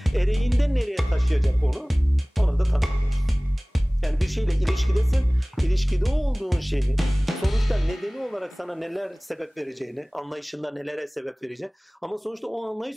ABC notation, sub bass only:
X:1
M:4/4
L:1/16
Q:"Swing 16ths" 1/4=65
K:Edor
V:1 name="Sub bass" clef=bass
F,,,2 A,,, z B,,,3 z C,, z A,,, A,,, F,,,3 z | E,,,2 G,,,2 B,,,3 z F,,,2 E,,, z G,,,3 z | F,,,2 z12 z2 |]